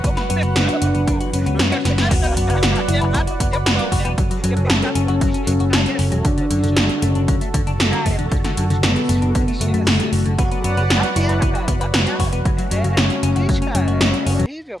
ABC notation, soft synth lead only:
X:1
M:4/4
L:1/8
Q:1/4=116
K:Bdor
V:1 name="Soft synth lead"
z2 D3 C3 | F3 E z4 | z2 C3 C3 | D3 C z4 |
z2 B,3 A,3 | F3 E z4 | z2 C3 C3 |]